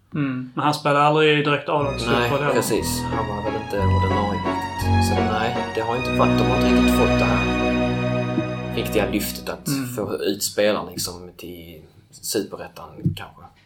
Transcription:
1.79 B1 B2 D#6
2.12 B3 F#4 B4 D#5
2.46 B3 F#4 B4 D#5 B5
2.79 E1 E2 A#5
3.12 C#4 E4 G#4 C#5
3.46 C#4 E4 G#4 C#5 G#5
3.77 F#1 F#2 B5
4.09 C#4 E4 F#4 C#5
4.45 C#4 E4 F#4 C#5 A#5
4.79 F#1 F#2 G#5
5.15 A#3 E4 F#4 C#5 F#5
5.55 A#3 E4 F#4 C#5 A#5
5.95 B1 B2 B3 D#4 F#4 D#5 D#6

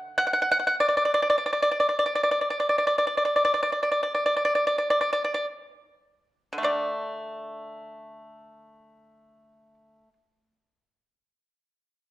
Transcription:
Already playing: D3 F#5
0.18 F#5
0.27 F#5
0.33 F#5
0.42 F#5
0.52 F#5
0.59 F#5
0.67 F#5
0.80 D5
0.89 D5
0.97 D5
1.05 D5
1.14 D5
1.22 D5
1.30 D5
1.38 D5
1.46 D5
1.53 D5
1.62 D5
1.71 D5
1.80 D5
1.89 D5
1.99 D5
2.06 D5
2.15 D5
2.23 D5
2.31 D5
2.41 D5
2.50 D5
2.60 D5
2.69 D5
2.78 D5
2.87 D5
2.98 D5
3.07 D5
3.17 D5
3.25 D5
3.36 D5
3.45 D5
3.54 D5
3.63 D5
3.72 D5
3.83 D5
3.92 D5
4.03 D5
4.15 D5
4.26 D5
4.37 D5
4.45 D5
4.55 D5
4.67 D5
4.78 D5
4.90 D5
5.01 D5
5.13 D5
5.24 D5
5.34 D5
6.53 D3
6.58 A3
6.63 D4 D5

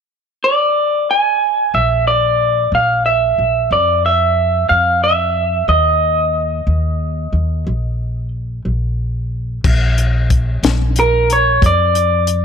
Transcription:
0.44 D5
1.11 G#5
1.74 A#1 E5
2.08 D5
2.72 A#1 F5
3.06 E5
3.38 A#1
3.71 F2 D5
4.06 E5
4.69 F2 F5
5.04 E5
5.68 D#2 D#5
6.67 D#2
7.33 D#2
7.67 A#1
8.65 A#1
9.64 A#1, kick, crash
9.98 closed hi-hat
10.30 kick, closed hi-hat
10.63 A#1, snare, closed hi-hat
10.96 A#4, closed hi-hat
11.30 C#5, closed hi-hat
11.62 F2, kick, closed hi-hat
11.66 D5
11.95 closed hi-hat
12.27 closed hi-hat

